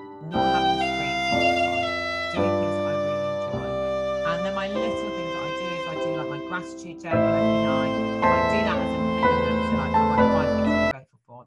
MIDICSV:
0, 0, Header, 1, 3, 480
1, 0, Start_track
1, 0, Key_signature, 0, "major"
1, 0, Tempo, 974026
1, 166, Time_signature, 3, 2, 24, 8
1, 647, Tempo, 1056338
1, 1127, Tempo, 1190476
1, 3047, Key_signature, 0, "minor"
1, 3047, Tempo, 1107011
1, 3527, Tempo, 1008403
1, 4007, Tempo, 953895
1, 4845, End_track
2, 0, Start_track
2, 0, Title_t, "Violin"
2, 0, Program_c, 0, 40
2, 165, Note_on_c, 0, 79, 62
2, 400, Note_on_c, 0, 77, 66
2, 407, Note_off_c, 0, 79, 0
2, 880, Note_on_c, 0, 76, 60
2, 886, Note_off_c, 0, 77, 0
2, 1126, Note_on_c, 0, 74, 54
2, 1132, Note_off_c, 0, 76, 0
2, 1588, Note_off_c, 0, 74, 0
2, 1590, Note_on_c, 0, 74, 56
2, 2090, Note_on_c, 0, 72, 47
2, 2096, Note_off_c, 0, 74, 0
2, 2821, Note_off_c, 0, 72, 0
2, 3050, Note_on_c, 0, 72, 56
2, 3522, Note_on_c, 0, 76, 51
2, 3529, Note_off_c, 0, 72, 0
2, 3772, Note_on_c, 0, 72, 54
2, 3779, Note_off_c, 0, 76, 0
2, 4486, Note_on_c, 0, 74, 56
2, 4493, Note_off_c, 0, 72, 0
2, 4721, Note_off_c, 0, 74, 0
2, 4724, Note_on_c, 0, 76, 61
2, 4845, Note_off_c, 0, 76, 0
2, 4845, End_track
3, 0, Start_track
3, 0, Title_t, "Grand piano"
3, 0, Program_c, 1, 0
3, 0, Control_c, 1, 64, 127
3, 0, Note_on_c, 1, 62, 40
3, 0, Note_on_c, 1, 67, 40
3, 0, Note_on_c, 1, 74, 39
3, 145, Note_off_c, 1, 62, 0
3, 146, Note_off_c, 1, 67, 0
3, 147, Note_off_c, 1, 74, 0
3, 166, Note_on_c, 1, 64, 37
3, 170, Note_on_c, 1, 36, 50
3, 170, Note_on_c, 1, 67, 34
3, 173, Note_on_c, 1, 72, 33
3, 175, Control_c, 1, 64, 0
3, 248, Control_c, 1, 64, 127
3, 627, Note_off_c, 1, 64, 0
3, 630, Note_off_c, 1, 67, 0
3, 631, Note_off_c, 1, 72, 0
3, 635, Note_off_c, 1, 36, 0
3, 650, Note_on_c, 1, 41, 44
3, 651, Note_on_c, 1, 65, 36
3, 652, Note_on_c, 1, 69, 34
3, 655, Control_c, 1, 64, 0
3, 656, Note_on_c, 1, 74, 35
3, 719, Control_c, 1, 64, 127
3, 1111, Note_off_c, 1, 65, 0
3, 1111, Note_off_c, 1, 69, 0
3, 1113, Note_off_c, 1, 74, 0
3, 1114, Note_off_c, 1, 41, 0
3, 1126, Note_on_c, 1, 43, 48
3, 1126, Note_on_c, 1, 65, 33
3, 1127, Note_on_c, 1, 67, 31
3, 1131, Note_on_c, 1, 71, 33
3, 1134, Control_c, 1, 64, 0
3, 1215, Control_c, 1, 64, 127
3, 1581, Note_off_c, 1, 65, 0
3, 1581, Note_off_c, 1, 67, 0
3, 1583, Note_off_c, 1, 43, 0
3, 1584, Note_off_c, 1, 71, 0
3, 1595, Note_on_c, 1, 36, 41
3, 1606, Control_c, 1, 64, 0
3, 1704, Control_c, 1, 64, 127
3, 2071, Note_off_c, 1, 36, 0
3, 2085, Note_on_c, 1, 64, 29
3, 2089, Note_on_c, 1, 67, 28
3, 2091, Note_on_c, 1, 72, 34
3, 2557, Note_off_c, 1, 64, 0
3, 2559, Note_off_c, 1, 67, 0
3, 2560, Note_off_c, 1, 72, 0
3, 2573, Note_on_c, 1, 64, 31
3, 2573, Note_on_c, 1, 67, 28
3, 2577, Note_on_c, 1, 72, 33
3, 3031, Note_off_c, 1, 64, 0
3, 3031, Note_off_c, 1, 67, 0
3, 3033, Note_off_c, 1, 72, 0
3, 3039, Note_on_c, 1, 76, 74
3, 3045, Note_on_c, 1, 33, 47
3, 3045, Note_on_c, 1, 72, 54
3, 3046, Note_on_c, 1, 64, 59
3, 3054, Control_c, 1, 64, 0
3, 3131, Control_c, 1, 64, 127
3, 3164, Note_on_c, 1, 57, 40
3, 3284, Note_on_c, 1, 60, 36
3, 3360, Note_off_c, 1, 57, 0
3, 3406, Note_on_c, 1, 57, 36
3, 3479, Note_off_c, 1, 60, 0
3, 3508, Note_off_c, 1, 72, 0
3, 3509, Note_off_c, 1, 64, 0
3, 3521, Note_on_c, 1, 84, 83
3, 3522, Note_off_c, 1, 76, 0
3, 3524, Note_on_c, 1, 40, 42
3, 3524, Note_on_c, 1, 81, 62
3, 3525, Note_on_c, 1, 72, 61
3, 3602, Note_off_c, 1, 57, 0
3, 3649, Note_on_c, 1, 57, 36
3, 3724, Note_off_c, 1, 40, 0
3, 3769, Note_on_c, 1, 60, 34
3, 3843, Note_off_c, 1, 57, 0
3, 3887, Note_on_c, 1, 57, 37
3, 3959, Note_off_c, 1, 60, 0
3, 3987, Note_off_c, 1, 72, 0
3, 3987, Note_off_c, 1, 81, 0
3, 3997, Note_on_c, 1, 83, 78
3, 4004, Note_off_c, 1, 84, 0
3, 4005, Note_on_c, 1, 40, 40
3, 4005, Note_on_c, 1, 71, 64
3, 4078, Note_off_c, 1, 57, 0
3, 4125, Note_on_c, 1, 57, 36
3, 4200, Note_off_c, 1, 40, 0
3, 4244, Note_on_c, 1, 40, 35
3, 4319, Note_off_c, 1, 57, 0
3, 4348, Note_off_c, 1, 71, 0
3, 4356, Note_on_c, 1, 81, 79
3, 4362, Note_on_c, 1, 69, 55
3, 4363, Note_on_c, 1, 57, 37
3, 4364, Note_off_c, 1, 83, 0
3, 4439, Note_off_c, 1, 40, 0
3, 4467, Note_off_c, 1, 33, 0
3, 4473, Note_on_c, 1, 29, 51
3, 4475, Note_on_c, 1, 83, 77
3, 4477, Note_off_c, 1, 69, 0
3, 4478, Note_on_c, 1, 41, 46
3, 4480, Note_on_c, 1, 71, 64
3, 4482, Note_off_c, 1, 81, 0
3, 4486, Note_off_c, 1, 57, 0
3, 4498, Control_c, 1, 64, 0
3, 4566, Control_c, 1, 64, 127
3, 4597, Note_on_c, 1, 57, 41
3, 4721, Note_on_c, 1, 62, 42
3, 4794, Note_off_c, 1, 57, 0
3, 4845, Note_off_c, 1, 29, 0
3, 4845, Note_off_c, 1, 41, 0
3, 4845, Note_off_c, 1, 62, 0
3, 4845, Note_off_c, 1, 71, 0
3, 4845, Note_off_c, 1, 83, 0
3, 4845, End_track
0, 0, End_of_file